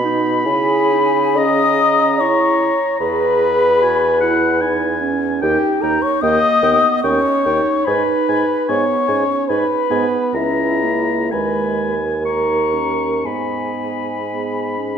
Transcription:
Already playing: bassoon B2, oboe B5
0.04 clarinet D#4
0.45 bassoon C#3, clarinet E4, french horn G#4, flute G#5
0.91 clarinet D#4
1.37 clarinet C#4, french horn D#5, oboe A#5, flute D#6
2.20 clarinet E4, french horn C#5, flute C#6
3.00 bassoon E2, clarinet G#4, french horn B4, flute B5
3.81 clarinet F#4, oboe G#5
4.21 clarinet E4, oboe F#5
4.61 clarinet D#4, oboe G#5
5.01 clarinet C#4
5.41 bassoon D#2, clarinet D#4, french horn G4, flute G5, oboe G5
5.82 bassoon D#2, french horn A#4, oboe G5, flute A#5
6.02 french horn C#5, flute C#6
6.21 bassoon D#2, clarinet A#3, french horn D#5, oboe G5, flute D#6
6.62 bassoon D#2, clarinet B3, oboe G5
7.04 bassoon D#2, clarinet C#4, french horn C#5, oboe G5, flute C#6
7.46 bassoon D#2, clarinet D#4, oboe G5
7.85 bassoon G#2, clarinet D#4, french horn B4, oboe G#5, flute B5
8.29 bassoon G#2, oboe G#5
8.68 bassoon G#2, clarinet B3, french horn C#5, oboe G#5, flute C#6
9.08 bassoon G#2, clarinet C#4, oboe G#5
9.48 bassoon G#2, clarinet D#4, french horn B4, oboe G#5, flute B5
9.90 bassoon G#2, clarinet B3, oboe G#5
10.34 bassoon C#2, clarinet C#4, french horn E4, flute E5, oboe A#5
10.83 clarinet A#3
11.31 bassoon D#2, clarinet G#3, french horn B4, oboe G#5, flute B5
12.24 clarinet D#4, french horn A#4, flute A#5, oboe C#6
12.73 clarinet C#4
13.25 bassoon G#2, clarinet B3, french horn G#4, flute G#5, oboe B5
14.29 clarinet B3
14.78 clarinet C#4

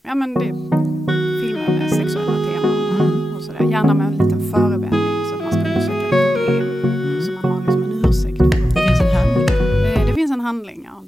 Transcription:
0.36 synth pluck D#3 F#3 B3 F#4
0.72 synth pluck D#3 F#3 B3 D#4
1.07 synth pluck D#3 F#3 B3 F#4, alto saxophone F#4
1.56 alto saxophone D#4
1.67 synth pluck D#3 F#3 B3 F#4
1.80 alto saxophone D#4
1.91 synth pluck D#3 F#3 B3 G#4
2.04 alto saxophone F#4
2.16 alto saxophone G#4
2.28 synth pluck D#3 G#3 B3 F#4
2.63 synth pluck D#3 G#3 B3 F#4
2.99 synth pluck D#3 G#3 B3 F#4
3.60 synth pluck D#3 G#3 B3 F#4
3.84 synth pluck D#3 G#3 B3 C#4
4.20 synth pluck G#2 E3 G#3 B3 F#4
4.56 synth pluck G#2 E3 G#3 B3 F#4
4.91 synth pluck G#2 E3 G#3 B3 E4, alto saxophone G#4
5.40 alto saxophone E4
5.52 synth pluck G#2 E3 G#3 B3 F#4
5.64 alto saxophone E4
5.76 synth pluck G#2 E3 G#3 B3 F#4
5.88 alto saxophone G#4
6.12 synth pluck C#3 F#3 A#3 F#4, alto saxophone C#5
6.36 alto saxophone A#4
6.48 synth pluck C#3 F#3 A#3 F#4
6.60 alto saxophone F#4
6.83 synth pluck C#3 F#3 A#3 F#4
7.44 synth pluck C#3 F#3 A#3 F#4
7.67 synth pluck C#3 F#3 A#3 F#4
8.03 fingered electric bass B1, synth pluck D#3 F#3 B3 F#4, kick
8.39 fingered electric bass C#2, synth pluck D#3 F#3 B3 F#4
8.52 finger snap, kick
8.64 fingered electric bass B1
8.76 synth pluck D#3 F#3 B3 F#4, alto saxophone D#5
8.88 fingered electric bass B1, finger snap
9.00 alto saxophone C#5, kick
9.12 fingered electric bass B1
9.24 fingered electric bass B2
9.36 synth pluck D#3 F#3 B3 F#4
9.48 alto saxophone B4, finger snap, kick
9.60 synth pluck D#3 F#3 B3 F#4
9.72 fingered electric bass G1
9.95 fingered electric bass G#1, synth pluck D#3 G#3 B3 F#4, alto saxophone G#4, kick

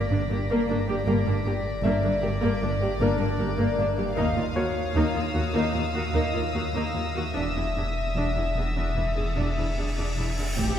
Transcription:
Already playing: sub bass G1, violin section D5 A#6 B6
0.10 cello section G2, viola section A#3 D4
0.29 double bass section G1, cello section G2, viola section A#3 G4
0.48 cello section G2, viola section A#3
0.68 double bass section G1, cello section G2, viola section A#3 D4
0.87 cello section G2, viola section A#3 G4
1.06 sub bass G1, double bass section G1, cello section G2, viola section A#3, violin section D5
1.26 cello section G2, viola section A#3 D4
1.45 double bass section G1, cello section G2, viola section A#3 G4
1.83 double bass section G1, cello section G2, viola section A#3, grand piano E5
2.03 cello section G2, viola section A#3 D4
2.22 double bass section G1, cello section G2, viola section A#3 G4
2.42 cello section G2, viola section A#3
2.62 double bass section G1, cello section G2, viola section A#3 D4
2.81 cello section G2, viola section A#3 G4
3.01 double bass section G1, cello section G2, viola section A#3, grand piano D4 A#4
3.20 cello section G2, viola section A#3 D4
3.39 double bass section G1, cello section G2, viola section A#3 G4
3.58 cello section G2, viola section A#3
3.78 double bass section G1, cello section G2, viola section A#3 D4
3.97 cello section G2, viola section A#3 G4
4.16 cello section D#2, sub bass D#2, double bass section D#2, viola section A#3 D#4, violin section F5 D#6
4.36 cello section D#2, viola section A#3 F4
4.55 cello section D#2, double bass section D#2, viola section A#3 F#4, grand piano C#5
4.94 cello section D#2, double bass section D#2, viola section A#3 D#4, violin section E6
5.14 cello section D#2, viola section A#3 F4
5.33 double bass section D#2, cello section D#2, viola section A#3 F#4
5.54 cello section D#2, viola section A#3 D#4
5.74 cello section D#2, double bass section D#2, viola section A#3 F4, violin section A#6
5.94 cello section D#2, viola section A#3 F#4
6.13 cello section D#2, double bass section D#2, viola section A#3 D#4
6.34 cello section D#2, viola section A#3 F4
6.53 double bass section D#2, cello section D#2, viola section A#3 F#4
6.74 cello section D#2, viola section A#3 D#4
6.94 double bass section D#2, cello section D#2, viola section A#3 F4
7.15 cello section D#2, viola section A#3 F#4
7.34 double bass section E1, sub bass E1, cello section E2, viola section D4, violin section E5, cymbal swell
7.55 cello section E2, viola section D4 E4
7.75 double bass section E1, cello section E2, viola section D4 G#4
8.15 double bass section E1, cello section E2, viola section D4
8.36 cello section E2, viola section D4 E4
8.56 double bass section E1, cello section E2, viola section D4 G#4
8.76 cello section E2, viola section D4
8.96 double bass section E1, cello section E2, viola section D4 E4
9.05 violin section A6
9.16 cello section E2, viola section D4 G#4
9.36 double bass section E1, cello section E2, viola section D4
9.57 cello section E2, viola section D4 E4
9.77 double bass section E1, cello section E2, viola section D4 G#4, grand piano E5
9.97 cello section E2, viola section D4
10.17 double bass section E1, cello section E2, viola section D4 E4
10.38 cello section E2, viola section D4 G#4
10.58 double bass section A1, sub bass A1, cello section A2, viola section C4, violin section G4 E5, impact

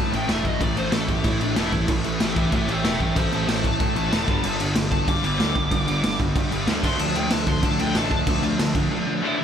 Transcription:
Already playing: picked electric bass A2, distorted electric guitar A2 E3 A3, lead electric guitar A5
0.12 picked electric bass A1, distorted electric guitar A2 E3 A3, lead electric guitar G5, crash
0.28 picked electric bass E1, distorted electric guitar A2 E3 A3, lead electric guitar E5, snare, crash
0.44 picked electric bass A1, distorted electric guitar A2 E3 A3, lead electric guitar D#5, kick, crash
0.60 picked electric bass A1, distorted electric guitar A2 E3 A3, lead electric guitar D5, kick, crash
0.76 distorted electric guitar A2 E3 A3, lead electric guitar C5, crash
0.91 picked electric bass A1, distorted electric guitar A2 E3 A3, lead electric guitar A4, snare, crash
1.08 distorted electric guitar A2 E3 A3, lead electric guitar G4, kick, crash
1.24 picked electric bass A2, distorted electric guitar A2 E3 A3, lead electric guitar E4, kick, crash
1.40 picked electric bass A1, distorted electric guitar A2 E3 A3, lead electric guitar D4, crash
1.56 picked electric bass E1, distorted electric guitar A2 E3 A3, lead electric guitar E4, snare, crash
1.72 picked electric bass A1, distorted electric guitar A2 E3 A3, kick, crash
1.88 picked electric bass A1, distorted electric guitar A2 E3 A3, kick, crash
2.04 distorted electric guitar A2 E3 A3, crash
2.19 picked electric bass A1, distorted electric guitar A2 E3 A3, lead electric guitar G4, snare, crash
2.23 lead electric guitar E5
2.35 distorted electric guitar A2 E3 A3, kick, crash
2.39 lead electric guitar G4 E5
2.51 distorted electric guitar A2 E3 A3, picked electric bass A2, lead electric guitar G4, kick, crash
2.55 lead electric guitar E5
2.67 picked electric bass A1, distorted electric guitar A2 E3 A3, lead electric guitar E5, crash
2.71 lead electric guitar G5
2.84 picked electric bass E1, distorted electric guitar A2 E3 A3, lead electric guitar E5, snare, crash
2.88 lead electric guitar G5
3.00 picked electric bass A1, distorted electric guitar A2 E3 A3, lead electric guitar E5 G5, kick, crash
3.16 picked electric bass A1, distorted electric guitar A2 E3 A3, lead electric guitar C5 A5, kick, crash
3.32 distorted electric guitar A2 E3 A3, lead electric guitar C5 A5, crash
3.48 picked electric bass A1, distorted electric guitar A2 E3 A3, lead electric guitar C5 A5, snare, crash
3.64 distorted electric guitar A2 E3 A3, lead electric guitar A5, kick, crash
3.80 distorted electric guitar A2 E3 A3, picked electric bass A2, kick, crash
3.96 picked electric bass A1, distorted electric guitar A2 E3 A3, crash
4.12 picked electric bass E1, distorted electric guitar A2 E3 A3, snare, crash
4.28 picked electric bass G1, distorted electric guitar G2 D3 G3, kick, crash
4.43 picked electric bass G1, distorted electric guitar G2 D3 G3, crash
4.60 distorted electric guitar G2 D3 G3, crash
4.75 picked electric bass G1, distorted electric guitar G2 D3 G3, snare, crash
4.92 distorted electric guitar G2 D3 G3, lead electric guitar A5, kick, crash
5.07 picked electric bass G2, distorted electric guitar G2 D3 G3, lead electric guitar D6, kick, crash
5.24 picked electric bass G1, distorted electric guitar G2 D3 G3, lead electric guitar D6, crash
5.40 picked electric bass D2, distorted electric guitar G2 D3 G3, snare, crash
5.55 picked electric bass G1, distorted electric guitar G2 D3 G3, kick, crash
5.71 picked electric bass G1, distorted electric guitar G2 D3 G3, kick, crash
5.87 distorted electric guitar G2 D3 G3, crash
6.03 picked electric bass G1, distorted electric guitar G2 D3 G3, snare, crash
6.20 distorted electric guitar G2 D3 G3, kick, crash
6.36 picked electric bass G2, distorted electric guitar G2 D3 G3, kick, crash
6.51 picked electric bass G1, distorted electric guitar G2 D3 G3, crash
6.67 picked electric bass D2, distorted electric guitar G2 D3 G3, snare, crash
6.83 picked electric bass D2, distorted electric guitar D3 F3 A3 D4, lead electric guitar C6, kick, crash
6.99 picked electric bass D2, distorted electric guitar D3 F3 A3 D4, lead electric guitar A5, crash
7.15 distorted electric guitar D3 F3 A3 D4, lead electric guitar G5, crash
7.31 picked electric bass D2, distorted electric guitar D3 F3 A3 D4, lead electric guitar A5, snare, crash
7.46 distorted electric guitar D3 F3 A3 D4, lead electric guitar C6, kick, crash
7.63 picked electric bass D3, distorted electric guitar D3 F3 A3 D4, lead electric guitar A5, kick, crash
7.79 picked electric bass D2, distorted electric guitar D3 F3 A3 D4, lead electric guitar G5, crash
7.95 picked electric bass A1, distorted electric guitar D3 F3 A3 D4, lead electric guitar A5, snare, crash
8.11 picked electric bass D2, distorted electric guitar D3 F3 A3 D4, lead electric guitar A5, kick, crash
8.27 picked electric bass D2, distorted electric guitar D3 F3 A3 D4, kick, crash
8.43 distorted electric guitar D3 F3 A3 D4, crash
8.59 picked electric bass D2, distorted electric guitar D3 F3 A3 D4, snare, crash
8.75 distorted electric guitar D3 F3 A3 D4, kick, crash
8.91 distorted electric guitar D3 F3 A3 D4
9.07 distorted electric guitar D3 F3 A3 D4
9.22 distorted electric guitar D3 F3 A3 D4, lead electric guitar E4 E5
9.38 distorted electric guitar D3 F3 A3 D4

